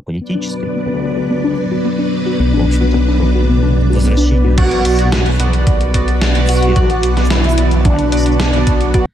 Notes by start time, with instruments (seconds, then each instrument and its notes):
0.21 string machine F#3 B3 D4 B4 D5, synth arpeggio sound B3
0.35 synth arpeggio sound D4
0.62 synth arpeggio sound F#4
0.76 synth arpeggio sound B3
0.89 synth arpeggio sound D4
1.17 synth arpeggio sound F#4
1.30 synth arpeggio sound B3
1.44 synth arpeggio sound D4
1.71 synth arpeggio sound F#4
1.85 synth arpeggio sound B3
1.99 synth arpeggio sound D4
2.26 synth arpeggio sound F#4
2.39 detuned saw bass B1, synth arpeggio sound B3
2.53 detuned saw bass A1, synth arpeggio sound D4
2.67 detuned saw bass B1
2.80 detuned saw bass B1, synth arpeggio sound F#4
2.94 detuned saw bass B1, synth arpeggio sound B3
3.08 detuned saw bass B1, synth arpeggio sound D4
3.21 detuned saw bass B1
3.35 detuned saw bass B1, synth arpeggio sound F#4
3.49 detuned saw bass B1, synth arpeggio sound B3
3.62 detuned saw bass B1, synth arpeggio sound D4
3.76 detuned saw bass B1
3.90 detuned saw bass B1, synth arpeggio sound F#4
4.03 detuned saw bass B1, synth arpeggio sound B3
4.17 detuned saw bass B1, synth arpeggio sound D4
4.31 detuned saw bass B1
4.44 detuned saw bass B1, synth arpeggio sound F#4
4.58 detuned saw bass B1, string machine F#3 B3 F#4 B4 F#5, analog polysynth B3 F#4 D5, analog synth lead F#4, kick, closed hi-hat, crash
4.71 detuned saw bass A1, closed hi-hat
4.85 detuned saw bass B1, closed hi-hat
4.98 detuned saw bass B1, analog polysynth B3 F#4 D5, closed hi-hat
5.12 detuned saw bass B1, snare, closed hi-hat
5.26 detuned saw bass B1, closed hi-hat
5.39 detuned saw bass B1, analog polysynth B3 F#4 D5, closed hi-hat
5.53 detuned saw bass B1, closed hi-hat
5.67 detuned saw bass B1, kick, closed hi-hat
5.80 detuned saw bass B1, closed hi-hat
5.94 detuned saw bass B1, analog polysynth B3 F#4 D5, kick, closed hi-hat
6.08 detuned saw bass B1, closed hi-hat
6.22 detuned saw bass B1, snare, closed hi-hat
6.35 detuned saw bass B1, analog polysynth B3 F#4 D5, closed hi-hat
6.49 detuned saw bass B1, analog synth lead F#4, closed hi-hat
6.62 detuned saw bass B1, closed hi-hat
6.76 detuned saw bass B1, analog polysynth B3 F#4 D5, kick, closed hi-hat
6.90 detuned saw bass A1, closed hi-hat
7.03 detuned saw bass B1, closed hi-hat
7.17 detuned saw bass B1, analog polysynth B3 F#4 D5, snare, closed hi-hat
7.30 detuned saw bass B1, analog synth lead E4, snare, closed hi-hat
7.44 detuned saw bass B1, closed hi-hat
7.58 detuned saw bass B1, analog polysynth B3 F#4 D5, closed hi-hat
7.71 detuned saw bass B1, closed hi-hat
7.85 detuned saw bass B1, analog synth lead D4, kick, closed hi-hat
7.99 detuned saw bass B1, closed hi-hat
8.12 detuned saw bass B1, analog polysynth B3 F#4 D5, closed hi-hat
8.26 detuned saw bass B1, closed hi-hat
8.40 detuned saw bass B1, snare, closed hi-hat
8.53 detuned saw bass B1, analog polysynth B3 F#4 D5, closed hi-hat
8.67 detuned saw bass B1, kick, closed hi-hat
8.80 detuned saw bass B1, closed hi-hat
8.94 detuned saw bass B1, analog polysynth B3 F#4 D5, analog synth lead F#4, kick, closed hi-hat